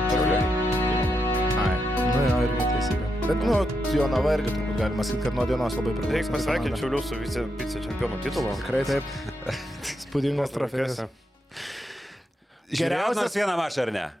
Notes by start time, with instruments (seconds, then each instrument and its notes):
Already playing: sub bass G#1, grand piano F#3 D#4 F#4, string section B3 F#4
0.09 grand piano D#4, closed hi-hat
0.40 grand piano F#3, kick, closed hi-hat
0.72 closed hi-hat, mid tom
1.03 kick, closed hi-hat
1.34 grand piano F#3, closed hi-hat
1.50 closed hi-hat, mid tom
1.66 grand piano F#4, kick
1.97 grand piano B3, closed hi-hat
2.12 closed hi-hat
2.28 grand piano D#4, kick, closed hi-hat, mid tom
2.59 grand piano F#5, closed hi-hat
2.91 sub bass G#1, grand piano G#3, string section G#3, kick, closed hi-hat, mid tom
3.22 grand piano E4, closed hi-hat
3.53 grand piano G#3, kick, closed hi-hat
3.69 mid tom
3.84 grand piano D#4, closed hi-hat
4.00 closed hi-hat
4.16 grand piano G#3, kick
4.47 closed hi-hat, mid tom
4.78 kick, closed hi-hat
5.09 grand piano G#3, closed hi-hat
5.25 mid tom
5.40 grand piano E4, kick, closed hi-hat
5.72 grand piano G#3, closed hi-hat
6.03 grand piano D#4, kick, closed hi-hat, mid tom
6.34 grand piano D#4, closed hi-hat
6.50 closed hi-hat
6.65 grand piano G#3, kick
6.81 mid tom
6.97 grand piano E4, closed hi-hat
7.13 closed hi-hat
7.28 grand piano G#3, kick, closed hi-hat
7.59 grand piano D#4, closed hi-hat, mid tom
7.90 sub bass G#1, string section C#3 F#3 D#4, grand piano F#3, kick, closed hi-hat
8.22 closed hi-hat
8.38 mid tom
8.53 kick, closed hi-hat
8.84 grand piano F#3, closed hi-hat
9.00 closed hi-hat
9.15 grand piano D#4, kick, mid tom
9.46 grand piano F#3, closed hi-hat
9.78 grand piano C#4, kick, closed hi-hat
9.93 mid tom
10.09 grand piano C#4, closed hi-hat
10.41 grand piano F#3, string section C#4, kick, closed hi-hat
10.72 grand piano D#4, closed hi-hat, mid tom
10.86 closed hi-hat
11.03 grand piano F#3, kick, closed hi-hat
11.34 grand piano C#4, closed hi-hat
11.50 closed hi-hat, mid tom
11.65 grand piano F#3, kick
11.97 grand piano F#3, closed hi-hat
12.13 closed hi-hat
12.28 grand piano C#4, kick, closed hi-hat, mid tom
12.59 grand piano A#3, closed hi-hat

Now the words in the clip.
Šiaulė. Žinoma. Ai, nu jo, irgi teisybė. Bet, nu, nu Jonava irgi turbūt galima sakyti, kad nuo dienos labai priklauso. Reikia pasveikinti Šiaulių su vice, vice čempionų titulu. Tikrai taip. Spūdingos trofėjos. Geriausias vieną mačą ar ne?